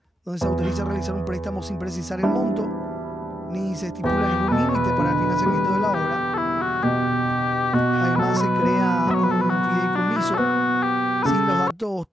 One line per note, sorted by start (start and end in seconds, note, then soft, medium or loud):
0.41 4.00 E2 soft
2.23 4.00 G3 soft
2.23 4.00 D4 soft
2.23 4.00 E4 soft
4.04 7.69 E2 soft
4.04 4.48 G4 medium
4.48 6.34 B2 soft
4.48 4.69 A4 soft
4.48 4.52 B4 soft
4.69 4.75 C#5 soft
4.75 5.94 B4 medium
4.98 6.79 D3 soft
5.46 7.25 G3 soft
5.94 6.34 G4 medium
6.34 6.61 E4 soft
6.34 6.38 A4 soft
6.61 6.83 F#4 medium
6.83 7.71 B2 soft
6.83 7.74 G4 medium
7.73 11.21 B2 soft
7.73 8.16 F#4 medium
8.16 9.06 F#3 soft
8.16 8.37 A4 medium
8.16 8.19 B4 medium
8.37 9.11 B4 medium
8.37 8.41 C#5 medium
8.62 10.34 B3 soft
9.07 10.78 F#3 soft
9.07 9.14 E5 medium
9.14 9.24 C#5 medium
9.24 9.31 B4 medium
9.31 9.41 A4 medium
9.41 9.50 B4 medium
9.50 9.95 F#4 medium
9.95 10.17 D4 soft
10.17 10.34 E4 medium
10.34 10.83 F#4 medium
10.34 10.38 A4 medium
10.38 11.23 B3 soft
10.83 11.23 G4 medium
11.23 11.71 C#3 soft
11.23 11.68 A4 medium
11.23 11.26 B4 medium